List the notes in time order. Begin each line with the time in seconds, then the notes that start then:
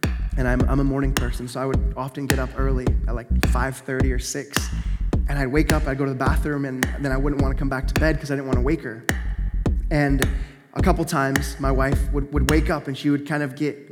0.03 finger snap, kick
0.18 F#1
0.32 F#1
0.47 F1
0.60 E1, kick
1.04 F#1
1.17 E1, finger snap, kick
1.74 G1, kick
2.30 finger snap, kick
2.58 G1
2.87 F#1, kick
3.30 B1
3.43 A1, finger snap, kick
4.00 F#1, kick
4.56 finger snap, kick
4.71 A1
4.85 F#1
5.00 F1
5.13 E1, kick
5.56 F#1
5.70 E1, finger snap, kick
6.26 G1, kick
6.83 finger snap, kick
7.11 D#1
7.39 D1, kick
7.83 F#1
7.96 E1, finger snap, kick
8.53 D1, kick
9.09 finger snap, kick
9.24 F#1
9.38 F#1
9.53 F1
9.66 E1, kick
10.09 F#1
10.22 E1, finger snap, kick
10.79 G1, kick
11.36 finger snap, kick
11.64 G1
11.92 F#1, kick
12.36 B1
12.49 A1, finger snap, kick